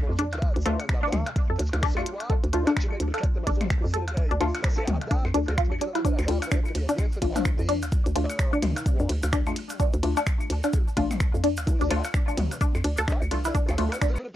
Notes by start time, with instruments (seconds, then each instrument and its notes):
0.09 fm bass F2
0.19 synth arpeggio sound D4, closed hi-hat
0.33 fm bass D2, closed hi-hat, percussion blips
0.42 kick, closed hi-hat
0.56 fm bass D2, closed hi-hat
0.66 fm bass D2, synth stab A3 D4 F4, synth arpeggio sound A4, closed hi-hat
0.80 closed hi-hat, claves, percussion blips
0.89 finger snap, kick, closed hi-hat
1.03 synth arpeggio sound D4, claves
1.12 fm bass D2, closed hi-hat, mid tom, percussion blips
1.26 closed hi-hat, percussion blips
1.36 kick, closed hi-hat
1.50 fm bass F2, synth arpeggio sound A4
1.59 fm bass D2, closed hi-hat
1.73 fm bass D2, closed hi-hat, percussion blips
1.83 synth arpeggio sound D4, finger snap, kick, closed hi-hat
1.97 fm bass F2, synth stab A3 D4 F4, claves, percussion blips
2.06 closed hi-hat
2.20 closed hi-hat, percussion blips
2.30 synth arpeggio sound A4, kick, closed hi-hat
2.44 fm bass D2, closed hi-hat
2.53 fm bass D2, synth stab A3 D4 F4, closed hi-hat
2.67 synth arpeggio sound D4, closed hi-hat, claves, percussion blips
2.77 finger snap, kick, closed hi-hat, percussion blips
2.91 claves
3.00 fm bass D2, closed hi-hat
3.14 synth arpeggio sound A4, closed hi-hat, percussion blips
3.23 kick, closed hi-hat
3.47 fm bass A1, synth arpeggio sound D4, kick, closed hi-hat
3.61 closed hi-hat, mid tom, percussion blips
3.70 fm bass D2, finger snap, kick, closed hi-hat
3.84 fm bass F2
3.94 synth arpeggio sound A4, closed hi-hat
4.08 fm bass D2, closed hi-hat, percussion blips
4.17 kick, closed hi-hat
4.31 fm bass D2, synth arpeggio sound D4, closed hi-hat
4.41 fm bass D2, synth stab A3 D4 F4, closed hi-hat, percussion blips
4.55 closed hi-hat, claves, percussion blips
4.64 finger snap, kick, closed hi-hat
4.78 synth arpeggio sound A4, claves
4.87 fm bass D2, closed hi-hat, mid tom
5.01 closed hi-hat, percussion blips
5.11 synth arpeggio sound D4, kick, closed hi-hat
5.25 fm bass F2, percussion blips
5.34 fm bass D2, synth arpeggio sound D4, closed hi-hat
5.48 fm bass D2, closed hi-hat, percussion blips
5.58 synth arpeggio sound F4, finger snap, kick, closed hi-hat
5.72 fm bass F2, claves
5.81 synth arpeggio sound D4, closed hi-hat
5.95 synth arpeggio sound E4, closed hi-hat, percussion blips
6.05 synth arpeggio sound D4, kick, closed hi-hat, cabasa
6.19 fm bass D2, closed hi-hat, cabasa, percussion blips
6.28 fm bass D2, synth stab A3 D4 F4, closed hi-hat, ride
6.42 closed hi-hat, cabasa, claves, percussion blips
6.51 synth arpeggio sound D4, finger snap, kick, closed hi-hat, cabasa
6.65 cabasa, claves
6.75 fm bass D2, closed hi-hat, ride
6.89 synth arpeggio sound D4, closed hi-hat, cabasa, percussion blips
6.98 kick, closed hi-hat, cabasa, percussion blips
7.12 cabasa
7.22 fm bass A1, synth stab A3 D4 F4, kick, closed hi-hat, ride
7.36 synth arpeggio sound D4, closed hi-hat, mid tom, cabasa, percussion blips
7.45 fm bass D2, finger snap, kick, closed hi-hat, cabasa
7.59 fm bass F2, cabasa
7.69 synth arpeggio sound D4, closed hi-hat, ride
7.82 fm bass D2, closed hi-hat, cabasa, percussion blips
7.92 kick, closed hi-hat, cabasa
8.06 fm bass D2, closed hi-hat, cabasa
8.16 fm bass D2, synth stab A3 D4 F4, synth arpeggio sound D4, closed hi-hat, ride
8.30 closed hi-hat, cabasa, claves, percussion blips
8.39 finger snap, kick, closed hi-hat, cabasa
8.53 synth arpeggio sound D4, cabasa, claves
8.62 fm bass D2, closed hi-hat, mid tom, ride, percussion blips
8.76 closed hi-hat, cabasa, percussion blips
8.86 kick, closed hi-hat, cabasa
8.99 fm bass F2, synth arpeggio sound D4, cabasa
9.09 fm bass D2, closed hi-hat, ride
9.23 fm bass D2, closed hi-hat, cabasa, percussion blips
9.33 synth arpeggio sound D4, finger snap, kick, closed hi-hat, cabasa
9.46 fm bass F2, synth stab A3 D4 F4, cabasa, claves, percussion blips
9.56 closed hi-hat, ride
9.70 closed hi-hat, cabasa, percussion blips
9.80 synth arpeggio sound D4, kick, closed hi-hat, cabasa
9.93 fm bass D2, closed hi-hat, cabasa
10.03 fm bass D2, synth stab A3 D4 F4, closed hi-hat, ride
10.17 synth arpeggio sound D4, closed hi-hat, cabasa, claves, percussion blips
10.27 finger snap, kick, closed hi-hat, cabasa, percussion blips
10.40 cabasa, claves
10.50 fm bass D2, closed hi-hat, ride
10.63 synth arpeggio sound D4, closed hi-hat, cabasa, percussion blips
10.73 kick, closed hi-hat, cabasa
10.88 cabasa
10.97 fm bass A1, synth stab A3 D4 F4, synth arpeggio sound D4, kick, closed hi-hat, ride
11.11 closed hi-hat, mid tom, cabasa, percussion blips
11.20 fm bass D2, finger snap, kick, closed hi-hat, cabasa
11.34 fm bass F2, cabasa
11.44 synth arpeggio sound D4, closed hi-hat, ride
11.57 fm bass D2, closed hi-hat, cabasa, percussion blips
11.67 kick, closed hi-hat, cabasa
11.81 fm bass D2, synth arpeggio sound D4, closed hi-hat, cabasa
11.91 fm bass D2, synth stab A3 D4 F4, closed hi-hat, ride, percussion blips
12.04 closed hi-hat, cabasa, claves, percussion blips
12.14 finger snap, kick, closed hi-hat, cabasa
12.28 synth arpeggio sound D4, cabasa, claves
12.37 fm bass D2, closed hi-hat, mid tom, ride
12.51 closed hi-hat, cabasa, percussion blips
12.61 synth arpeggio sound D4, kick, closed hi-hat, cabasa
12.75 fm bass F2, cabasa, percussion blips
12.84 fm bass D2, synth arpeggio sound D4, closed hi-hat, ride
12.97 fm bass D2, synth arpeggio sound A4, closed hi-hat, cabasa, percussion blips
13.08 synth arpeggio sound D4, finger snap, kick, closed hi-hat, cabasa
13.22 fm bass D2, cabasa, claves
13.31 fm bass C2, synth stab A3 D4 F4, closed hi-hat, ride
13.45 synth arpeggio sound E4, closed hi-hat, cabasa, percussion blips
13.55 synth arpeggio sound D4, kick, closed hi-hat, cabasa
13.68 fm bass D2, closed hi-hat, cabasa, percussion blips
13.78 fm bass D2, synth stab A3 D4 F4, closed hi-hat, ride
13.92 closed hi-hat, cabasa, claves, percussion blips
14.02 synth arpeggio sound D4, finger snap, kick, closed hi-hat, cabasa